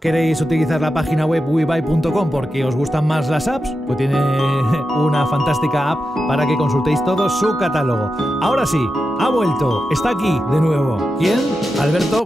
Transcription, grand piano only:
<<
  \new Staff \with { instrumentName = "Grand piano" } { \time 4/4 \key b \mixolydian \tempo 4 = 118 <b dis' fis'>8 <b dis' fis'>8 <b dis' gis'>8 <b dis' a'>8 <b dis' fis'>8 <b dis' gis'>8 <b dis' fis'>8 <b dis' gis'>8 | <b dis' gis'>8 <b dis' a'>8 <b dis' gis'>8 <b dis' fis'>8 <b dis' fis'>8 <b dis' fis'>8 <b dis' fis'>8 <b dis' gis'>8 | <b dis' fis'>8 <b dis' gis'>8 <b dis' fis'>8 <b dis' fis'>8 <b dis' fis'>8 <b dis' fis'>8 <b dis' fis'>8 <b dis' fis'>8 | <b dis' gis'>8 <b dis' fis'>8 <b dis' gis'>8 <b dis' fis'>8 <b dis' fis'>8 <b dis' fis'>8 <b dis' fis'>8 <b dis' fis'>8 |
<cis' e' gis'>8 <cis' e' gis'>8 <cis' e' gis'>8 <cis' e' gis'>8 <cis' e' gis'>8 <cis' e' fis'>8 <cis' e' gis'>8 <cis' e' gis'>8 | <cis' e' fis'>8 <cis' e' gis'>8 <cis' e' gis'>8 <cis' e' gis'>8 <cis' e' b'>8 <cis' e' gis'>8 <cis' e' gis'>8 <cis' e' gis'>8 | }
  \new Staff \with { instrumentName = "Grand piano" } { \clef bass \time 4/4 \key b \mixolydian <b,, b,>1 | <b,, b,>1 | <b,, b,>1 | <b,, b,>1 |
<cis, cis>1 | <cis, cis>1 | }
>>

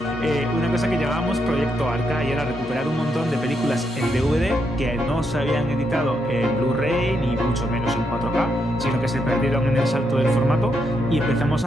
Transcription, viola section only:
\new Staff \with { instrumentName = "Viola section" } { \time 4/4 \key bes \minor \tempo 4 = 62 bes1 | des'8 des'8 des'8 des'8 des'8 des'8 des'8 des'8 | des'8 des'8 des'8 des'8 des'8 des'8 des'8 des'8 | }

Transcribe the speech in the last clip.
eh, una cosa que llamábamos Proyecto Arca y era recuperar un montón de películas en DVD que no se habían editado en Blu-ray ni mucho menos en 4K, sino que se perdieron en el salto del formato y empezamos